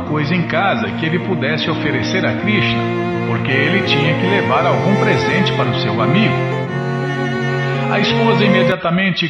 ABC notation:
X:1
M:3/4
L:1/16
Q:1/4=84
K:Bbm
V:1 name="Cello"
B,8 E4 | F6 G2 A c B2 | =A6 F2 F3 A | G6 A2 B2 c2 |]
V:2 name="Cello"
D2 F2 F2 E2 D2 C2 | z4 B,2 C2 D4 | C4 =A,2 C6 | B,2 D2 B,2 C2 B,4 |]
V:3 name="Cello" clef=bass
F,2 B,2 F,2 B,2 F,2 B,2 | z2 F,4 F,4 F,2 | F,2 F,4 F,4 F,2 | z2 B,4 B,4 B,2 |]
V:4 name="Cello" clef=bass
B,,4 B,,4 B,,4 | B,,4 B,,4 B,,4 | C,4 C,4 C,4 | D,4 D,4 D,4 |]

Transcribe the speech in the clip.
coisa em casa que ele pudesse oferecer a Krishna, porque ele tinha que levar algum presente para o seu amigo. A esposa imediatamente